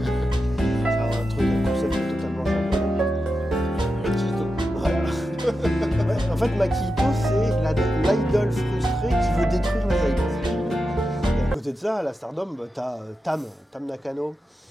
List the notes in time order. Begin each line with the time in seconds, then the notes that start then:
Already playing: B1 B2 F#3 G#3 D4 C#5 E5
0.05 B3 D4 G#4, closed hi-hat
0.32 kick, cross-stick, closed hi-hat
0.58 A1 A2 G3 C4 E4, kick, closed hi-hat
0.85 E5, closed hi-hat
1.11 cross-stick, closed hi-hat
1.38 G3 C4 E4, kick, closed hi-hat
1.65 E2 E3 C5, kick, closed hi-hat
1.90 E2 G3 C4 E4, cross-stick, closed hi-hat
2.18 closed hi-hat
2.45 G3 C#4 F4 D5, kick, closed hi-hat
2.72 D#2 D#3 G3 C#4 F4 D#5, kick, cross-stick, closed hi-hat
2.99 C#5, closed hi-hat
3.25 C5, closed hi-hat
3.51 G3 C#4 F4 A4, kick, closed hi-hat
3.78 A#1 A#2 A#4, kick, cross-stick, closed hi-hat
4.04 A#1 G3 C#4 F4 A4, closed hi-hat
4.32 G4, closed hi-hat
4.58 E4, kick, cross-stick, closed hi-hat
4.85 D2 D3 F3 C4 E4, kick, closed hi-hat
5.12 closed hi-hat
5.39 cross-stick, closed hi-hat
5.64 F3 C4 E4, kick, closed hi-hat
5.91 A1 A2, kick, closed hi-hat
6.17 A1, cross-stick, closed hi-hat
6.44 F3 C4 E4, closed hi-hat
6.71 F#5, kick, closed hi-hat
6.97 A1 A2 G3 C4 D#4 G5, kick, cross-stick, closed hi-hat
7.24 D#5, closed hi-hat
7.50 C5, closed hi-hat
7.77 A#3 C4 F#4 A4, kick, closed hi-hat
8.03 D2 D3 A#3 C4 F#4 A#4, kick, cross-stick, closed hi-hat
8.29 A#1, closed hi-hat
8.56 A#3 C4 F#4, closed hi-hat
8.84 F#5, kick, cross-stick, closed hi-hat
9.10 G1 G2 F3 A#3 D4 F4 F5, kick, closed hi-hat
9.37 E5, closed hi-hat
9.64 D5, cross-stick, closed hi-hat
9.90 F3 A#3 D4 C5, kick, closed hi-hat
10.17 D2 D3 A#4, kick, closed hi-hat
10.42 D2 A3 A#3 D4 F4, cross-stick, closed hi-hat
10.70 F3 A#3 D4 F4, closed hi-hat
10.97 A4, kick, closed hi-hat
11.22 E1 E3 G3 A#3 D4 G4 A#4, kick, cross-stick, closed hi-hat
11.50 closed hi-hat